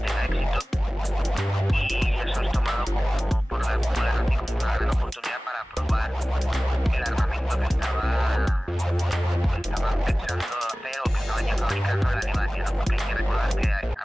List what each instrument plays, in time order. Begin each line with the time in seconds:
Already playing: wobble bass A1
0.09 clap, closed hi-hat
0.28 wobble bass F1
0.61 closed hi-hat
0.73 wobble bass G1, kick, closed hi-hat
1.05 shaker
1.25 closed hi-hat
1.37 wobble bass G2, clap, closed hi-hat
1.70 kick
1.90 wobble bass G1, closed hi-hat
2.02 kick, closed hi-hat
2.35 shaker
2.54 wobble bass G1, kick, closed hi-hat
2.67 clap
2.87 wobble bass G1, closed hi-hat
2.99 cross-stick
3.19 closed hi-hat
3.31 kick, closed hi-hat
3.51 wobble bass A#1
3.63 shaker
3.83 closed hi-hat
3.96 wobble bass A#1, clap, closed hi-hat
4.28 kick
4.48 wobble bass A#1, closed hi-hat
4.60 closed hi-hat
4.80 wobble bass A#1
4.92 kick, shaker
5.12 closed hi-hat
5.25 clap, closed hi-hat
5.77 wobble bass D2, closed hi-hat
5.89 wobble bass C2, kick, closed hi-hat
6.21 shaker
6.41 closed hi-hat
6.54 wobble bass C2, clap, closed hi-hat
6.86 kick
7.06 wobble bass C2, closed hi-hat
7.18 kick, closed hi-hat
7.51 shaker
7.70 wobble bass C2, kick, closed hi-hat
7.83 clap, closed hi-hat
8.03 wobble bass C2
8.15 cross-stick
8.22 cross-stick
8.26 cross-stick
8.35 cross-stick
8.37 cross-stick
8.44 kick, cross-stick, closed hi-hat
8.68 wobble bass F2
8.80 shaker
8.99 closed hi-hat
9.12 wobble bass F2, clap, closed hi-hat
9.44 kick
9.64 wobble bass F1, closed hi-hat
9.76 wobble bass F1, closed hi-hat
10.09 kick, shaker
10.29 wobble bass F2, closed hi-hat
10.41 clap, closed hi-hat
10.48 closed hi-hat
10.52 closed hi-hat
10.61 closed hi-hat
10.63 closed hi-hat
10.69 closed hi-hat
10.73 cross-stick
10.77 cross-stick
10.80 cross-stick
10.84 cross-stick
10.90 cross-stick, closed hi-hat
11.05 wobble bass G1, kick, closed hi-hat, crash
11.38 shaker
11.58 closed hi-hat
11.70 wobble bass G2, clap, closed hi-hat
12.02 kick
12.22 wobble bass G1, closed hi-hat
12.34 kick, closed hi-hat
12.67 shaker
12.86 wobble bass G1, kick, closed hi-hat
12.99 clap, closed hi-hat
13.19 wobble bass G1
13.31 cross-stick
13.51 closed hi-hat
13.63 kick, closed hi-hat
13.83 wobble bass A#1